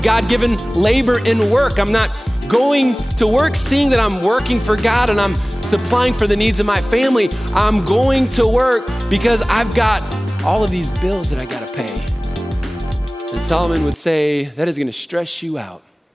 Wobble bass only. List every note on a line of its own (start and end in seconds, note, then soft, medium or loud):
0.00 0.28 A#1 loud
0.30 0.72 F1 loud
0.74 0.99 D2 medium
1.02 1.12 G1 loud
1.14 1.56 G2 loud
1.58 1.84 G1 loud
1.86 1.97 G1 loud
2.27 2.40 A#1 loud
2.98 3.09 F1 loud
3.11 3.24 F1 loud
3.26 3.37 F1 loud
3.39 3.80 F2 loud
3.83 4.08 F1 medium
4.39 4.77 A1 loud
4.79 5.20 D2 medium
5.23 5.48 C2 loud
5.51 5.61 F1 loud
5.63 6.04 F2 loud
6.07 6.32 F1 loud
6.35 6.45 F1 loud
7.31 7.57 A1 loud
7.59 7.72 G1 medium
7.75 7.85 G1 loud
7.87 8.29 G2 loud
8.31 8.57 G1 medium
8.87 9.26 A#1 loud
9.28 9.69 F1 loud
9.71 9.97 D2 loud
9.99 10.10 G1 loud
10.12 10.53 G2 loud
10.55 10.81 G1 loud
10.83 10.94 G1 loud
11.24 11.37 A#1 loud
11.96 12.06 F1 loud
12.08 12.21 F1 loud
12.24 12.34 F1 loud
12.36 12.77 F2 medium
12.79 13.05 F1 medium
13.36 13.74 A1 loud
13.76 13.94 D2 loud